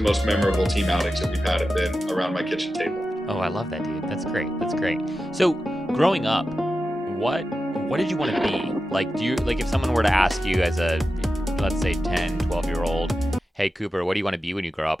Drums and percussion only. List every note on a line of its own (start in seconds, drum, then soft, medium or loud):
0.07 kick loud
0.07 closed hi-hat loud
0.19 closed hi-hat medium
0.31 closed hi-hat loud
0.42 kick medium
0.42 closed hi-hat medium
0.54 closed hi-hat medium
0.66 kick loud
0.66 closed hi-hat medium
0.77 open hi-hat medium
1.00 snare loud
1.00 closed hi-hat medium
1.12 closed hi-hat medium
1.24 kick loud
1.24 closed hi-hat medium
1.35 closed hi-hat medium
1.47 closed hi-hat medium
1.58 closed hi-hat medium
1.70 closed hi-hat soft
1.78 closed hi-hat medium
1.86 closed hi-hat medium
1.93 closed hi-hat medium
2.01 closed hi-hat medium
2.09 closed hi-hat medium
9.38 kick loud
9.38 closed hi-hat medium
9.49 closed hi-hat medium
9.61 closed hi-hat medium
9.73 kick medium
9.73 closed hi-hat medium
9.84 closed hi-hat medium
9.96 closed hi-hat medium
10.07 kick loud
10.07 closed hi-hat medium
10.31 snare loud
10.31 closed hi-hat medium
10.42 closed hi-hat medium
10.54 kick loud
10.54 closed hi-hat medium
10.66 closed hi-hat medium
10.77 closed hi-hat medium
10.89 closed hi-hat medium
11.00 kick medium
11.00 closed hi-hat medium
11.24 kick loud
11.24 closed hi-hat medium
11.35 closed hi-hat medium
11.47 closed hi-hat medium
11.59 kick medium
11.59 closed hi-hat medium
11.70 closed hi-hat medium
11.82 kick loud
11.82 closed hi-hat medium
11.93 closed hi-hat medium
12.17 snare loud
12.17 closed hi-hat medium
12.28 closed hi-hat medium
12.40 kick loud
12.40 closed hi-hat medium
12.52 closed hi-hat medium
12.63 closed hi-hat medium
12.75 closed hi-hat medium
12.87 closed hi-hat medium
13.10 kick loud
13.10 closed hi-hat medium
13.21 closed hi-hat medium
13.33 closed hi-hat medium